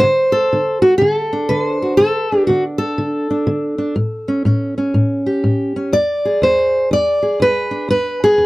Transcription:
0.00 D3 C5
0.32 A4
0.53 D3
0.82 F#4
0.98 D3 G#4
1.15 A4
1.33 D4
1.49 D3 B4
1.63 C5
1.82 F#4
1.97 D3 A4
2.22 B4
2.32 D4
2.47 D3 F#4
2.78 A4
2.98 D3
3.31 D4
3.47 D3
3.78 D4
3.96 A2
4.28 C#4
4.45 A2 C#4
4.78 C#4
4.94 A2
5.26 G4
5.44 A2
5.76 C#4
5.93 E2 D5
6.25 G#4
6.42 E2 C5
6.91 E2 D5
7.22 G#4
7.40 E2 B4
7.71 D4
7.88 E2 B4
8.24 G#4
8.38 E2

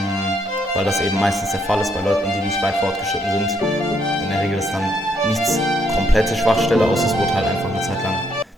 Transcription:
0.09 F5
0.48 C5
0.68 F5
0.87 G5
1.17 F5
1.46 G5
1.66 A5
2.05 D5
2.25 F5
2.44 G5
2.74 F5
3.03 G5
3.23 F5
3.61 D3 F3 A3 F4 A4 D5
3.82 F5
3.91 D3 F3 A3 F4 A4
4.01 G5
4.30 F5
4.60 G5
4.80 A5
5.19 D5
5.38 F5
5.48 D3 F3 A#3 F4 A#4
5.58 G5
5.87 F5
6.17 G5
6.37 F5
6.56 D3 F3 A#3 F4 A#4
6.75 C3 F3 A3 F4 A4 C5
6.95 F5
7.05 C3 F3 A3 F4 A4
7.15 G5
7.44 F5
7.74 G5
7.93 A5
8.32 D5

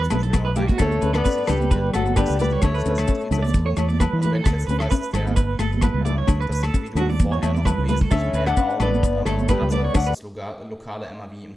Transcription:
0.00 B4
0.10 B1 A3, cross-stick, closed hi-hat, high conga, low agogo, maracas
0.23 A4, closed hi-hat, low conga
0.33 B3, kick, cross-stick, closed hi-hat, low agogo, maracas
0.45 B4
0.56 A3 G4, closed hi-hat, low conga, maracas
0.68 F#4, kick, closed hi-hat, high conga
0.78 D2 A3 D4 A4 C#5, kick, cross-stick, low agogo, maracas
0.92 maracas
1.01 D2 C#4 B4, closed hi-hat, maracas
1.13 B3 A4 B4 D5, cross-stick, low agogo, maracas
1.25 C#4 B4, kick, maracas
1.37 maracas
1.47 C#2 G3 D4 G4 A4 B4, cross-stick, closed hi-hat, low conga, low agogo, maracas
1.60 high conga, maracas
1.71 G1 B4, kick, maracas
1.94 G1 F#3 A3 F#4 A4, cross-stick, closed hi-hat, low agogo, maracas
2.06 high conga, maracas
2.16 D3 B3 D4 G4 B4, kick, cross-stick, low conga, low agogo, maracas
2.30 C#2
2.39 G3 A3 G4 B4 D5, closed hi-hat, low conga, maracas
2.52 C#5
2.62 D2 A3 D4 A4 C#5, kick, cross-stick, low agogo, maracas
2.74 B4, maracas
2.85 D2 C#4, closed hi-hat, maracas
2.98 A4, cross-stick, low agogo, maracas
3.08 C#4, kick, maracas
3.21 maracas
3.31 C#2 D4, closed hi-hat, low conga, low agogo, maracas
3.43 D5, high conga, maracas
3.54 E2, kick, maracas
3.66 C#5
3.77 E2 A3, cross-stick, closed hi-hat, low agogo, maracas
3.89 D5, high conga, maracas
4.00 B3 B4, kick, cross-stick, low conga, low agogo, maracas
4.13 E3
4.22 A3 B4, closed hi-hat, low conga, maracas
4.35 A4
4.44 D2 A4, muted nylon-string guitar stroke, kick, cross-stick, low agogo, maracas
4.58 maracas
4.67 D2 C#4 B4, closed hi-hat, maracas
4.79 A4, cross-stick, low agogo, maracas
4.91 C#4 B4, kick, maracas
5.04 maracas
5.13 G#1 A4, muted nylon-string guitar stroke, cross-stick, closed hi-hat, low conga, low agogo, maracas
5.27 high conga, maracas
5.36 G1 B4, kick, maracas
5.59 G1 A3 A4, cross-stick, closed hi-hat, low agogo, maracas
5.72 high conga, maracas
5.81 B3 B4, kick, cross-stick, low conga, low agogo, maracas
5.94 C#2
6.05 A3 D5, closed hi-hat, low conga, maracas
6.18 C#5
6.27 D2 D4, kick, cross-stick, low agogo, maracas
6.40 B4, maracas
6.50 D2, closed hi-hat, maracas
6.63 A4, cross-stick, low agogo, maracas
6.74 C#4, kick, maracas
6.86 maracas
6.95 D#2 D4 F#4, closed hi-hat, low conga, low agogo, maracas
7.09 D5, high conga, maracas
7.19 E2, kick, high conga, maracas
7.32 C#5, maracas
7.43 E2 A3, cross-stick, closed hi-hat, low agogo, maracas
7.54 D5, high conga, maracas
7.65 B3 B4, kick, cross-stick, low conga, low agogo, maracas
7.78 C#2
7.88 A3 B4, closed hi-hat, low conga, maracas
8.01 A4, kick, maracas
8.11 D2 C#4 D4 A4 C#5 E5, kick, cross-stick, low agogo, maracas
8.23 maracas
8.33 D2 B4, closed hi-hat, maracas
8.46 D4 A4 D5 F#5, cross-stick, low agogo, maracas
8.57 C#4 B4, kick, maracas
8.70 maracas
8.80 A1 B3 D4 A4 B4 D5, cross-stick, closed hi-hat, low conga, low agogo, maracas
8.91 high conga, maracas
9.03 G1, muted clean electric guitar stroke, kick, maracas
9.25 G1 A3 A4 C#5, cross-stick, closed hi-hat, low agogo, maracas
9.38 high conga, maracas
9.48 G3 B3 G4 B4, kick, cross-stick, low conga, low agogo, maracas
9.62 C#2
9.71 A3 B4 D5, closed hi-hat, low conga, maracas
9.76 B3
9.84 C#5
9.94 D2 D4 D5 F#5, kick, cross-stick, low agogo, maracas
10.07 B4, maracas

